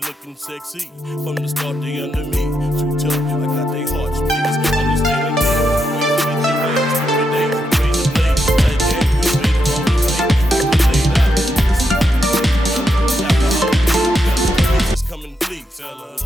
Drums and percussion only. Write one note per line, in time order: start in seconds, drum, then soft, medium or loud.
7.73 kick loud
7.73 snare soft
7.73 closed hi-hat medium
7.83 closed hi-hat soft
7.94 open hi-hat loud
8.05 closed hi-hat medium
8.15 kick loud
8.15 snare soft
8.15 closed hi-hat medium
8.26 closed hi-hat soft
8.37 open hi-hat loud
8.48 closed hi-hat medium
8.58 kick loud
8.58 snare soft
8.58 closed hi-hat medium
8.69 closed hi-hat soft
8.80 open hi-hat loud
8.91 closed hi-hat medium
9.01 kick loud
9.01 snare medium
9.01 closed hi-hat medium
9.12 closed hi-hat soft
9.23 open hi-hat loud
9.33 closed hi-hat medium
9.44 kick loud
9.44 snare medium
9.44 closed hi-hat medium
9.55 closed hi-hat soft
9.66 open hi-hat loud
9.76 closed hi-hat medium
9.87 kick loud
9.87 snare medium
9.87 closed hi-hat medium
9.98 open hi-hat medium
10.08 open hi-hat loud
10.19 closed hi-hat medium
10.30 kick loud
10.30 snare medium
10.30 closed hi-hat medium
10.40 closed hi-hat soft
10.51 open hi-hat loud
10.62 closed hi-hat medium
10.73 kick loud
10.73 snare medium
10.73 closed hi-hat medium
10.83 closed hi-hat soft
10.94 open hi-hat loud
11.05 closed hi-hat soft
11.15 kick loud
11.15 snare medium
11.15 closed hi-hat soft
11.26 closed hi-hat soft
11.37 open hi-hat loud
11.48 closed hi-hat medium
11.58 kick loud
11.58 snare medium
11.58 closed hi-hat soft
11.69 closed hi-hat soft
11.80 open hi-hat loud
11.90 closed hi-hat medium
12.01 kick loud
12.01 snare medium
12.01 closed hi-hat soft
12.12 closed hi-hat soft
12.23 open hi-hat loud
12.33 closed hi-hat medium
12.44 kick loud
12.44 snare medium
12.44 closed hi-hat medium
12.55 closed hi-hat soft
12.65 open hi-hat loud
12.76 closed hi-hat medium
12.87 kick loud
12.87 snare medium
12.87 closed hi-hat soft
12.98 closed hi-hat soft
13.08 open hi-hat loud
13.19 closed hi-hat medium
13.30 kick loud
13.30 snare medium
13.30 closed hi-hat soft
13.40 open hi-hat medium
13.51 open hi-hat loud
13.62 closed hi-hat soft
13.73 kick loud
13.73 snare medium
13.73 closed hi-hat soft
13.83 closed hi-hat soft
13.94 open hi-hat loud
14.05 closed hi-hat soft
14.15 kick loud
14.15 snare medium
14.15 closed hi-hat soft
14.26 closed hi-hat soft
14.37 open hi-hat loud
14.48 closed hi-hat soft
14.58 kick loud
14.58 snare medium
14.58 closed hi-hat medium
14.69 closed hi-hat soft
14.80 snare medium
14.80 open hi-hat loud
14.90 closed hi-hat medium